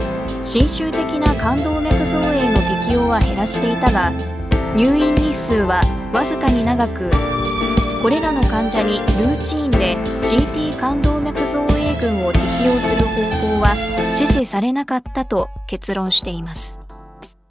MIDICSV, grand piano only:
0, 0, Header, 1, 2, 480
1, 0, Start_track
1, 0, Key_signature, -1, "major"
1, 0, Tempo, 651961
1, 1406, Time_signature, 4, 2, 24, 8
1, 10598, End_track
2, 0, Start_track
2, 0, Title_t, "Grand piano"
2, 0, Program_c, 0, 0
2, 0, Control_c, 0, 64, 127
2, 0, Note_on_c, 0, 33, 75
2, 0, Note_on_c, 0, 45, 76
2, 0, Note_on_c, 0, 60, 85
2, 0, Note_on_c, 0, 64, 72
2, 0, Note_on_c, 0, 67, 81
2, 0, Note_on_c, 0, 69, 93
2, 0, Note_on_c, 0, 72, 93
2, 546, Note_off_c, 0, 60, 0
2, 547, Note_off_c, 0, 64, 0
2, 549, Note_off_c, 0, 67, 0
2, 550, Note_off_c, 0, 72, 0
2, 681, Note_on_c, 0, 60, 79
2, 681, Note_on_c, 0, 64, 69
2, 690, Note_off_c, 0, 69, 0
2, 690, Note_on_c, 0, 67, 67
2, 690, Note_on_c, 0, 69, 86
2, 1285, Note_off_c, 0, 60, 0
2, 1285, Note_off_c, 0, 64, 0
2, 1290, Note_off_c, 0, 67, 0
2, 1290, Note_off_c, 0, 69, 0
2, 1375, Note_off_c, 0, 33, 0
2, 1375, Note_off_c, 0, 45, 0
2, 1398, Note_on_c, 0, 60, 73
2, 1401, Note_on_c, 0, 29, 58
2, 1403, Note_on_c, 0, 53, 62
2, 1404, Note_on_c, 0, 41, 56
2, 1409, Note_on_c, 0, 69, 73
2, 1415, Control_c, 0, 64, 0
2, 1557, Control_c, 0, 64, 127
2, 1703, Note_off_c, 0, 60, 0
2, 1706, Note_off_c, 0, 53, 0
2, 1708, Note_off_c, 0, 69, 0
2, 1758, Note_on_c, 0, 60, 76
2, 1762, Note_on_c, 0, 64, 61
2, 1765, Note_on_c, 0, 53, 60
2, 1769, Note_on_c, 0, 69, 75
2, 2464, Note_off_c, 0, 60, 0
2, 2466, Note_off_c, 0, 64, 0
2, 2467, Note_off_c, 0, 53, 0
2, 2469, Note_off_c, 0, 69, 0
2, 2602, Note_on_c, 0, 60, 64
2, 2605, Note_on_c, 0, 64, 59
2, 2607, Note_on_c, 0, 53, 64
2, 2616, Note_on_c, 0, 69, 73
2, 3206, Note_off_c, 0, 60, 0
2, 3207, Note_off_c, 0, 64, 0
2, 3208, Note_off_c, 0, 53, 0
2, 3213, Note_off_c, 0, 69, 0
2, 3294, Note_off_c, 0, 29, 0
2, 3296, Note_off_c, 0, 41, 0
2, 3320, Note_on_c, 0, 60, 82
2, 3323, Note_on_c, 0, 36, 69
2, 3324, Note_on_c, 0, 48, 71
2, 3324, Note_on_c, 0, 64, 74
2, 3327, Note_on_c, 0, 67, 77
2, 3330, Note_on_c, 0, 69, 97
2, 3337, Control_c, 0, 64, 0
2, 3467, Control_c, 0, 64, 127
2, 3624, Note_off_c, 0, 60, 0
2, 3626, Note_off_c, 0, 64, 0
2, 3627, Note_off_c, 0, 67, 0
2, 3629, Note_off_c, 0, 69, 0
2, 3679, Note_on_c, 0, 60, 87
2, 3683, Note_on_c, 0, 64, 76
2, 3688, Note_on_c, 0, 67, 80
2, 3692, Note_on_c, 0, 72, 94
2, 4044, Note_on_c, 0, 84, 67
2, 4156, Note_on_c, 0, 81, 67
2, 4157, Note_off_c, 0, 84, 0
2, 4272, Note_off_c, 0, 81, 0
2, 4283, Note_on_c, 0, 79, 69
2, 4385, Note_off_c, 0, 60, 0
2, 4387, Note_off_c, 0, 64, 0
2, 4389, Note_off_c, 0, 67, 0
2, 4391, Note_off_c, 0, 72, 0
2, 4508, Note_off_c, 0, 79, 0
2, 4520, Note_on_c, 0, 60, 86
2, 4524, Note_on_c, 0, 79, 67
2, 4525, Note_on_c, 0, 64, 73
2, 4526, Note_on_c, 0, 67, 82
2, 4533, Note_on_c, 0, 72, 91
2, 4749, Note_off_c, 0, 79, 0
2, 4766, Note_on_c, 0, 76, 69
2, 5124, Note_off_c, 0, 60, 0
2, 5127, Note_off_c, 0, 64, 0
2, 5128, Note_off_c, 0, 67, 0
2, 5131, Note_off_c, 0, 72, 0
2, 5216, Note_off_c, 0, 36, 0
2, 5216, Note_off_c, 0, 48, 0
2, 5217, Note_off_c, 0, 76, 0
2, 5237, Note_on_c, 0, 58, 74
2, 5240, Note_on_c, 0, 34, 67
2, 5240, Note_on_c, 0, 62, 70
2, 5241, Note_on_c, 0, 46, 59
2, 5243, Note_on_c, 0, 67, 66
2, 5248, Note_on_c, 0, 69, 75
2, 5255, Control_c, 0, 64, 0
2, 5388, Control_c, 0, 64, 127
2, 5543, Note_off_c, 0, 58, 0
2, 5544, Note_off_c, 0, 62, 0
2, 5546, Note_off_c, 0, 67, 0
2, 5548, Note_off_c, 0, 69, 0
2, 5599, Note_on_c, 0, 62, 68
2, 5600, Note_on_c, 0, 58, 75
2, 5607, Note_on_c, 0, 67, 66
2, 5608, Note_on_c, 0, 57, 86
2, 6305, Note_off_c, 0, 58, 0
2, 6305, Note_off_c, 0, 62, 0
2, 6308, Note_off_c, 0, 67, 0
2, 6309, Note_off_c, 0, 57, 0
2, 6443, Note_on_c, 0, 58, 70
2, 6449, Note_on_c, 0, 62, 66
2, 6449, Note_on_c, 0, 67, 64
2, 6452, Note_on_c, 0, 72, 81
2, 7046, Note_off_c, 0, 58, 0
2, 7049, Note_off_c, 0, 62, 0
2, 7049, Note_off_c, 0, 67, 0
2, 7051, Note_off_c, 0, 72, 0
2, 7134, Note_off_c, 0, 34, 0
2, 7134, Note_off_c, 0, 46, 0
2, 7163, Note_on_c, 0, 60, 85
2, 7166, Note_on_c, 0, 64, 80
2, 7167, Note_on_c, 0, 45, 71
2, 7168, Note_on_c, 0, 33, 78
2, 7170, Note_on_c, 0, 67, 80
2, 7172, Note_on_c, 0, 69, 86
2, 7175, Control_c, 0, 64, 0
2, 7292, Control_c, 0, 64, 127
2, 7465, Note_off_c, 0, 60, 0
2, 7467, Note_off_c, 0, 64, 0
2, 7469, Note_off_c, 0, 67, 0
2, 7470, Note_off_c, 0, 69, 0
2, 7523, Note_on_c, 0, 60, 83
2, 7527, Note_on_c, 0, 64, 81
2, 7531, Note_on_c, 0, 67, 80
2, 7533, Note_on_c, 0, 69, 100
2, 8227, Note_off_c, 0, 60, 0
2, 8229, Note_off_c, 0, 64, 0
2, 8231, Note_off_c, 0, 67, 0
2, 8231, Note_off_c, 0, 69, 0
2, 8358, Note_on_c, 0, 60, 80
2, 8359, Note_on_c, 0, 64, 74
2, 8365, Note_on_c, 0, 67, 76
2, 8369, Note_on_c, 0, 69, 90
2, 8964, Note_off_c, 0, 60, 0
2, 8964, Note_off_c, 0, 64, 0
2, 8968, Note_off_c, 0, 67, 0
2, 8969, Note_off_c, 0, 69, 0
2, 9058, Note_off_c, 0, 33, 0
2, 9058, Note_off_c, 0, 45, 0
2, 9081, Note_on_c, 0, 57, 76
2, 9084, Note_on_c, 0, 60, 68
2, 9087, Note_on_c, 0, 29, 62
2, 9088, Note_on_c, 0, 41, 63
2, 9090, Note_on_c, 0, 53, 68
2, 9093, Note_on_c, 0, 69, 84
2, 9096, Control_c, 0, 64, 0
2, 9222, Control_c, 0, 64, 127
2, 9385, Note_off_c, 0, 57, 0
2, 9386, Note_off_c, 0, 60, 0
2, 9389, Note_off_c, 0, 53, 0
2, 9391, Note_off_c, 0, 69, 0
2, 9443, Note_on_c, 0, 57, 76
2, 9445, Note_on_c, 0, 60, 63
2, 9447, Note_on_c, 0, 64, 66
2, 9449, Note_on_c, 0, 53, 67
2, 9454, Note_on_c, 0, 69, 86
2, 10147, Note_off_c, 0, 57, 0
2, 10148, Note_off_c, 0, 60, 0
2, 10149, Note_off_c, 0, 64, 0
2, 10150, Note_off_c, 0, 53, 0
2, 10152, Note_off_c, 0, 69, 0
2, 10281, Note_on_c, 0, 57, 70
2, 10286, Note_on_c, 0, 60, 64
2, 10289, Note_on_c, 0, 64, 62
2, 10290, Note_on_c, 0, 53, 67
2, 10295, Note_on_c, 0, 69, 75
2, 10598, Note_off_c, 0, 29, 0
2, 10598, Note_off_c, 0, 41, 0
2, 10598, Note_off_c, 0, 53, 0
2, 10598, Note_off_c, 0, 57, 0
2, 10598, Note_off_c, 0, 60, 0
2, 10598, Note_off_c, 0, 64, 0
2, 10598, Note_off_c, 0, 69, 0
2, 10598, End_track
0, 0, End_of_file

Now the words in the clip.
侵襲的な冠動脈造影の適用は減らしていたが、入院日数はわずかに長く、これらの患者にルーチンで CT 冠動脈造影群を適用する方法は指示されなかったと結論しています。